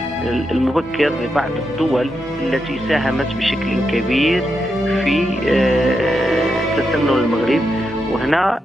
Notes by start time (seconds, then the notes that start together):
Already playing: B3 E4 E5 G#5
0.14 E1 E2 B3
0.48 C4
0.81 A1 E3 E4 C5
1.14 D4
1.47 D3 B4
1.63 B2
1.79 C3
2.12 G#1 E3 E4 B4 E5
2.45 F4
2.77 A1 A3 E4 C5 E5
3.10 B3
3.27 A3
3.42 C2 G3 E4 C5
3.75 A4
4.06 F3 D5 F5
4.38 E3
4.55 F3
4.71 B1 G3 G4 D5
5.04 F4
5.35 C2 A3 E4 C5 E5
5.52 G3
5.84 C4
5.99 G1 E4 G4 A#4 E5
6.32 C5
6.63 G#1 F4 B4 C#5
6.95 D4 B4
7.27 A1 C#4 E4 A4 C#5
7.45 C#4
7.61 A3
7.93 G1 E4 C#5